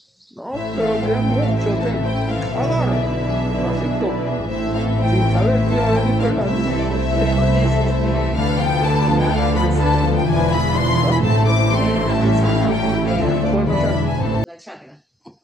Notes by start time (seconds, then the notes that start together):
0.54 A1 A2 A3 E4 C5 E5
0.71 C4
0.78 E3 C4 A4 E5 F5
0.88 E4
1.04 A3 E4 A4 C5 G5
1.22 C4
1.30 E3 C4 A4 E5
1.39 E3 F5
1.54 A3 C4 E4 C5 E5
1.72 E3
1.80 E3 C4 A4 E5 A5
1.89 E4
2.04 A3 E4 A4 C5 G5
2.22 C4
2.28 E3 C4 A4 E5 F5
2.38 E3
2.53 B1 B2 D3 E4 B4 D5 E5
2.69 D4
2.77 E3 D4 G#4 E5
2.87 E4
2.91 D5
3.01 D3 E4 G#4 B4 D5 E5
3.20 D4
3.27 E3 D4 G#4 E5
3.36 B3
3.52 D3 D4 E4 B4 D5
3.69 B3
3.76 E3 D4 G#4 E5
3.86 E4
4.00 D3 E4 G#4 B4 D5
4.18 D4
4.26 E3 D4 G#4 E5
4.34 B3
4.49 A1 A2 A3 E4 C5 E5
4.67 C4
4.74 E3 C4 A4 E5 F5
4.84 E4
4.99 A3 E4 A4 C5 G5
5.16 C4
5.24 E3 C4 A4 E5
5.32 E3 F5
5.46 A3 C4 E4 C5 E5
5.64 E3
5.71 E3 C4 A4 E5 A5
5.81 E4
5.95 A3 E4 A4 C5 G5
6.12 C4
6.19 E3 C4 A4 E5 F5
6.28 E3
6.44 C2 C3 A3 E4 C5 E5
6.60 C4
6.69 E3 C4 A4 E5
6.77 E4 D5
6.92 A3 E4 A4 C5 E5
7.09 C4
7.16 E3 C4 A4 E5
7.25 A3
7.40 C3 A3 E4 C5
7.57 C4
7.65 E3 C4 A4 E5
7.72 E4
7.88 A3 E4 A4 C5
8.03 C4
8.12 E3 C4 A4 E5
8.19 A3
8.35 D2 D3 D4 A4 B4 F5
8.51 B3
8.59 F3 B3 F4 A4 G5
8.68 F4
8.84 D3 D4 A4 B4 A5
9.00 B3
9.08 F3 B3 F4 A4
9.16 A3 G5
9.31 D3 D4 A4 B4 F5
9.47 B3
9.56 F3 B3 F4 A4 B5
9.63 F4
9.79 D3 D4 A4 B4 A5
9.96 B3
10.03 F3 B3 F4 A4
10.11 A3
10.16 G5
10.26 E1 E2 E3 F3 D4 E4 B4 G#5
10.43 D4
10.51 E3 E4 F4 G#4 B5
10.60 F4
10.75 F3 D4 E4 B4 C6
10.91 D4
10.99 E3 E4 F4 G#4
11.08 B3
11.12 B5
11.22 A1 A2 A3 C4 A4 A5
11.40 C4
11.47 E3 A3 E4 C5 D6
11.56 E4
11.71 A3 C4 A4 C6
11.88 C4
11.96 E3 A3 E4 C5
12.04 E3
12.09 A5
12.20 A2 G3 C#4 G4 A4 E5
12.37 C#4
12.44 A3 E4 G4 F5
12.53 E4
12.68 G3 C#4 G4 A4 G5
12.85 C#4
12.93 A3 E4 G4
13.02 E3
13.07 F5
13.18 D2 D3 F3 C4 D4 A4 E5
13.35 C4
13.43 A3 D4 F4 C5 D5
13.52 F4 A4
13.68 E1 E2 E3 B3 D4 D5 B5
13.85 D4
13.94 G#3 D4 E4 E5
14.02 E4 G#4
14.07 G#5
14.20 A1 A2 E3 C4 A4 C5 A5
14.29 A2
14.36 A2 C4